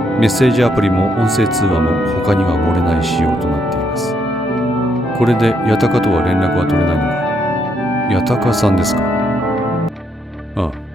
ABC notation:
X:1
M:3/4
L:1/8
Q:1/4=109
K:Ddor
V:1 name="Trumpet"
B2 e2 ^f2 | ^d2 ^f2 B2 | d6 | c e g2 ^f2 |
d ^f a2 g2 | e4 e z |]
V:2 name="Flugelhorn"
B, E G2 ^F2 | B3 A G2 | A2 A4 | G2 E4 |
D4 D2 | E B, D2 C z |]
V:3 name="Trombone" clef=bass
E, B,, C, B,, A,, C, | B,, C, ^D, ^F, E, =D, | ^F,2 A,2 G, F, | E,2 E, B, A,2 |
^F,2 F,2 G,2 | ^G,2 G,2 A, z |]
V:4 name="Tuba" clef=bass
G,, ^F,, E,, G,, A,, D,, | ^D,, G,, ^F,, D,, E,, B,, | ^F,, A,, C,2 B,,2 | C, C, G,,2 A,, D, |
D, B,, A,, C, B,, B,, | ^G,, G,, B,, B,, A,, E, |]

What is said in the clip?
メッセージアプリも音声通話も他には漏れない仕様となっています。これで八鷹とは連絡は取れないのか？八鷹さんですか？ああ